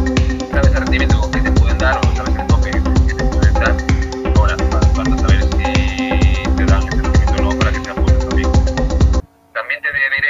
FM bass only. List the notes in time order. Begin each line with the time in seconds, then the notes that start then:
0.53 C2
0.87 C2
0.99 C2
1.33 G1
1.46 C2
1.69 C2
1.80 C2
2.26 C2
2.73 C2
2.86 C2
3.19 G1
3.32 C2
3.55 C2
3.66 C2
4.25 C2
4.59 C2
4.72 C2
5.05 G1
5.18 C2
5.41 C2
5.52 C2
6.11 C2
6.45 C2
6.58 C2
6.91 G1
7.04 C2
7.27 C2
7.38 C2
7.97 C2
8.31 C2
8.44 C2
8.77 G1
8.90 C2
9.13 C2